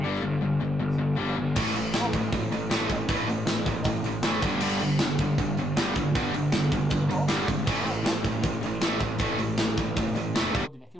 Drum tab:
CC |--------|x-------|--------|x-------|
HH |--------|-ooooooo|oooooooo|-ooooooo|
SD |--------|--o---o-|--o---o-|--o---o-|
BD |--------|o--oo--o|o--oo--o|---oo--o|

CC |--------|x-------|--------|
HH |oooooooo|-ooooooo|oooooooo|
SD |--o---o-|--o---o-|--o---o-|
BD |o--oo--o|o--oo--o|o--oo--o|